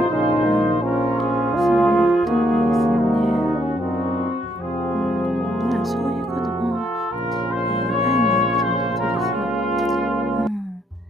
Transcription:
Already playing: D#4 C5
0.10 A#1 C#3 D#4 F4
0.45 D#3
0.81 F3 C#4 F4 A#4
1.18 G#4
1.54 C#2 C#3 F4
1.90 F3
2.25 D#2 D#3 A#3 F#4
2.62 C#3
2.98 C3 D#4 F#4
3.36 D#4
3.57 C#4
3.77 F#2 A#2 C4 D#4 F#4
4.58 F2 C3 C4 F4 G#4
5.41 A#3 F4
5.86 G#4
6.27 F2 C3 F#4 A4
6.70 F4 A4
7.11 A#1 C#3 C#4 F4 A#4
7.50 C5
7.88 C#5
8.61 C5
8.97 A#4
9.15 F#4
9.32 C#2 A#3 F4

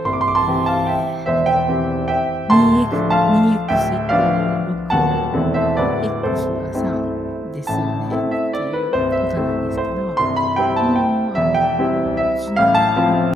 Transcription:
0.05 C1 C2 C6
0.13 D6
0.21 C6
0.28 D6
0.35 A5 C6
0.48 E3 C4 G4
0.66 F5 A5
0.87 E5 G5
1.26 E1 E2 C5 E5
1.46 E5 G5
1.68 E3 C4 G4
2.08 E5 G5
2.50 D1 D2 A5 C6
2.91 F3 A3 D4
3.10 F5 A5
3.69 D1 D2 E5 G5
4.09 F3 B3 D4 D5 F5
4.90 D#1 D#2 F#3 B3 F#4 F#5 A5
5.33 E1 E2 A3 C4 E4
5.54 C5 E5
5.77 D1 D2 G#3 B3 E4 B4 D5
6.23 C1 C2 A4 C5
6.74 A3 C4 E4
7.67 A1 A2 A5
8.11 A3 C4 E4
8.31 E5
8.53 D5
8.73 B4
8.93 C1 C2 C5
9.12 E5
9.37 A3 C4 E4
9.77 C5
10.17 C1 C2 C6
10.36 B5
10.56 G3 C4 E4 G5
10.76 A5
10.96 G5
11.35 E1 E2 E5
11.54 G5
11.79 G3 C4 E4
12.17 E5
12.56 A1 A2 F5
12.75 A5
12.96 F3 C4 F4

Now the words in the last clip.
えー、2x, 2x イコール6 X は3ですよねっていうことなんですけど、もう、あの、うちの